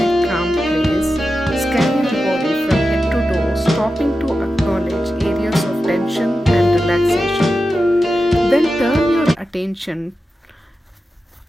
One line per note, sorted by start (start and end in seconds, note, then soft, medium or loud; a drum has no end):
0.00 0.81 C2 medium
0.00 0.11 C3 soft
0.00 0.11 G3 soft
0.00 0.10 A#3 medium
0.00 2.68 A#3 medium
0.00 0.10 D#4 medium
0.00 0.16 D#4 soft
0.00 2.68 D#4 medium
0.00 0.24 F4 medium
0.00 0.16 G4 soft
0.00 2.68 G4 medium
0.00 0.16 A#4 soft
0.00 0.16 D5 medium
0.22 0.47 D#4 medium
0.22 0.56 F4 medium
0.22 0.47 G4 soft
0.22 0.47 A#4 soft
0.22 0.46 D5 medium
0.22 ride medium
0.54 0.79 D#4 medium
0.54 1.18 D#4 medium
0.54 0.79 G4 soft
0.54 0.78 A#4 soft
0.54 0.79 D5 medium
0.54 ride medium
0.84 1.74 C2 medium
0.84 1.10 D#4 soft
0.84 1.10 G4 soft
0.84 1.10 A#4 soft
0.84 1.10 D5 medium
0.84 kick medium
0.84 ride medium
1.16 1.49 C#4 medium
1.16 1.40 D#4 soft
1.16 1.41 G4 soft
1.16 1.41 A#4 soft
1.16 1.41 D#5 medium
1.16 ride medium
1.47 1.71 D#4 medium
1.47 1.71 G4 soft
1.47 1.71 A#4 soft
1.47 1.72 D5 medium
1.47 kick medium
1.47 ride medium
1.52 2.03 C4 medium
1.77 2.67 C3 medium
1.77 1.98 C3 medium
1.77 1.97 G3 medium
1.77 1.97 A#3 medium
1.77 1.97 D#4 medium
1.77 snare medium
1.77 ride medium
1.82 2.04 D#4 medium
1.82 2.03 G4 soft
1.82 2.04 A#4 soft
1.82 2.04 D5 medium
2.03 2.10 B3 medium
2.09 2.43 C4 medium
2.09 2.34 D#4 medium
2.09 2.34 G4 medium
2.09 2.34 A#4 medium
2.09 2.34 D5 medium
2.09 ride medium
2.40 2.65 D#4 soft
2.40 2.65 G4 soft
2.40 2.65 A#4 soft
2.40 2.65 D5 medium
2.40 ride medium
2.44 2.72 D#4 medium
2.70 3.61 C#2 loud
2.70 2.90 C#3 medium
2.70 2.91 G3 medium
2.70 2.91 A#3 medium
2.70 6.42 A#3 medium
2.70 6.42 C#4 medium
2.70 4.55 E4 medium
2.70 6.43 E4 medium
2.70 2.96 E4 medium
2.70 2.91 E4 medium
2.70 6.42 G4 medium
2.70 2.96 G4 medium
2.70 2.96 A#4 medium
2.70 kick loud
2.70 ride medium
2.74 2.96 D#5 medium
3.03 3.28 E4 soft
3.03 3.28 G4 soft
3.03 ride medium
3.07 3.28 A#4 soft
3.07 3.28 D#5 medium
3.33 3.59 E4 medium
3.33 3.59 G4 soft
3.33 3.59 A#4 medium
3.33 ride medium
3.38 3.59 D#5 medium
3.65 4.56 C#2 medium
3.65 3.85 C#3 soft
3.65 3.85 G3 medium
3.65 3.85 A#3 medium
3.65 3.84 E4 medium
3.65 3.90 E4 medium
3.65 3.90 G4 medium
3.65 3.90 A#4 medium
3.65 3.90 D#5 medium
3.65 snare loud
3.65 ride medium
3.96 4.21 E4 medium
3.96 4.21 G4 medium
3.96 4.21 A#4 medium
3.96 4.21 C#5 medium
3.96 ride medium
4.28 4.52 E4 medium
4.28 4.52 G4 medium
4.28 4.52 A#4 medium
4.28 4.52 E5 medium
4.28 ride medium
4.58 5.48 C#2 medium
4.58 4.83 E4 medium
4.58 4.83 G4 medium
4.58 4.83 A#4 medium
4.58 4.83 D#5 medium
4.58 kick loud
4.58 ride medium
4.90 5.14 E4 medium
4.90 5.14 G4 medium
4.90 5.14 A#4 medium
4.90 5.14 D#5 medium
4.90 ride medium
5.20 5.45 E4 medium
5.20 5.46 G4 medium
5.20 5.46 A#4 medium
5.20 kick medium
5.20 ride medium
5.25 5.46 D#5 medium
5.52 6.42 C#3 medium
5.52 5.72 C#3 medium
5.52 5.72 G3 medium
5.52 5.72 A#3 medium
5.52 5.71 E4 medium
5.52 5.77 E4 medium
5.52 5.77 G4 medium
5.52 5.77 A#4 medium
5.52 5.77 D#5 medium
5.52 snare loud
5.52 ride medium
5.83 6.07 E4 medium
5.83 6.07 G4 medium
5.83 6.07 A#4 medium
5.83 6.08 C#5 medium
5.83 5.99 A#5 medium
5.83 ride medium
6.01 6.15 G5 medium
6.15 6.39 E4 medium
6.15 6.39 G4 medium
6.15 6.38 A#4 medium
6.15 6.39 D#5 medium
6.15 6.45 E5 medium
6.15 ride medium
6.46 7.36 G1 loud
6.46 6.65 G2 medium
6.46 6.65 F3 medium
6.46 6.66 A#3 medium
6.46 9.36 A#3 medium
6.46 9.36 D4 medium
6.46 6.66 D4 medium
6.46 6.76 F4 medium
6.46 6.70 F4 medium
6.46 9.36 F4 medium
6.46 6.70 A4 medium
6.46 9.36 A4 medium
6.46 6.70 A#4 medium
6.46 6.71 D5 medium
6.46 kick loud
6.46 ride medium
6.77 7.09 F4 medium
6.77 7.02 F4 soft
6.77 7.02 A4 soft
6.77 7.02 A#4 soft
6.77 7.02 C5 soft
6.77 ride medium
7.09 7.32 F4 medium
7.09 7.78 G4 medium
7.09 7.32 A4 medium
7.09 7.33 A#4 medium
7.09 7.33 D5 medium
7.09 ride medium
7.39 8.30 G1 medium
7.39 7.59 G2 soft
7.39 7.59 F3 medium
7.39 7.59 A#3 medium
7.39 7.59 D4 medium
7.39 7.64 F4 soft
7.39 7.64 A4 soft
7.39 7.63 A#4 soft
7.39 7.63 D5 medium
7.39 snare medium
7.39 ride medium
7.70 7.95 F4 soft
7.70 7.95 A4 soft
7.70 7.95 A#4 soft
7.70 7.95 D5 medium
7.70 ride medium
7.78 8.04 F4 medium
8.02 8.26 F4 medium
8.02 8.32 F4 medium
8.02 8.26 A4 soft
8.02 8.26 A#4 soft
8.02 8.26 D5 medium
8.02 ride medium
8.31 9.23 G1 medium
8.31 8.63 F4 medium
8.31 8.58 A4 soft
8.31 8.58 A#4 soft
8.31 8.58 F5 medium
8.31 kick loud
8.31 ride medium
8.35 8.58 F4 medium
8.64 9.29 D4 medium
8.64 8.88 F4 medium
8.64 8.89 A4 soft
8.64 8.89 A#4 soft
8.64 8.89 D5 medium
8.64 ride medium
8.95 9.20 F4 medium
8.95 9.19 A4 medium
8.95 9.19 A#4 medium
8.95 9.20 D5 medium
8.95 kick medium
8.95 ride medium
9.25 9.36 G2 medium
9.25 9.36 F3 medium
9.25 9.36 A#3 medium
9.25 9.36 D4 medium
9.25 9.36 F4 medium
9.25 9.36 A4 soft
9.25 9.36 D5 medium
9.25 snare loud
9.25 ride medium
9.29 9.36 G2 medium
9.29 9.36 C4 medium
9.29 9.36 A#4 soft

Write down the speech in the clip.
a calm place scan your body from head to toe stopping to acknowledge areas of tension and relaxation then turn your attention